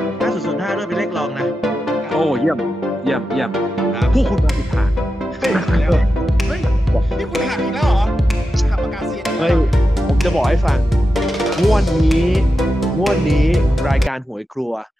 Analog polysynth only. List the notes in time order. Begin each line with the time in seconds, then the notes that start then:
0.20 A3 D4 F4 C5
0.44 A3 D4 F4 C5
0.68 A3 D4 F4 C5
0.92 A3 D4 F4 C5
1.16 A3 D4 F4 C5
1.39 A3 D4 F4 C5
1.63 A3 D4 F4 B4
1.87 A3 D4 F4 C5
2.11 G3 D4 F4 A#4
2.35 G3 D4 F4 A#4
2.58 G3 D4 F4 A#4
2.82 G3 D4 F4 C5
3.06 G3 D4 F4 A#4
3.30 G3 D4 F4 A4
3.54 G3 D4 F4 A#4
3.78 G3 D4 F4 A4
4.02 G3 C4 E4 B4
4.25 G3 C4 E4 B4
4.49 G3 C4 E4 C5
4.73 G3 C4 E4 B4
4.97 G3 C4 E4 B4
5.20 G3 C4 E4 C5
5.44 G3 C4 E4 A4
5.68 G3 C4 E4 B4
5.92 G3 C4 E4 B4
6.16 G3 C4 E4 B4
6.39 G3 C4 E4 G4
6.63 G3 C4 E4 B4
6.87 G3 C4 E4 B4
7.11 G3 C4 E4 B4
7.35 G3 C4 E4 B4
7.58 G3 C4 E4 B4
7.82 A3 D4 F4 C5
8.06 A3 D4 F4 C5
8.30 A3 D4 F4 C5
8.54 A3 D4 F4 A4
8.77 A3 D4 F4 C5
9.01 A3 D4 F4 C5
9.25 A3 D4 F4 C5
9.49 A3 D4 F4 C5
9.73 G3 D4 F4 A#4
9.96 G3 D4 F4 G4
10.20 G3 D4 F4 A#4
10.44 G3 D4 F4 A#4
10.68 G3 D4 F4 A#4
10.92 G3 D4 F4 A#4
11.16 G3 D4 F4 A#4
11.39 G3 D4 F4 A#4
11.63 G3 C4 E4 B4
11.87 G3 C4 E4 B4
12.11 G3 C4 E4 B4
12.35 G3 C4 E4 B4
12.58 G3 C4 E4 B4
12.82 G3 C4 E4 A4
13.06 G3 C4 E4 B4
13.30 G3 C4 E4 B4
13.54 G3 C4 E4 B4
13.77 G3 C4 E4 B4
14.01 G3 C4 E4 B4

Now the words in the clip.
ห้าศูนย์ศูนย์ห้าด้วยเป็นเลขรองนะโอ้เยี่ยมเยี่ยมเยี่ยมครับผู้คุณมาผิดทางเฮ้ยแล้วเหรอเฮ้ยนี่คุณหักอีกแล้วเหรอต้องหักปากกาเซียนอีกแล้วเฮ้ยเราเนี่ยผมจะบอกให้ฟังครับงวดนี้งวดนี้รายการหวยครัว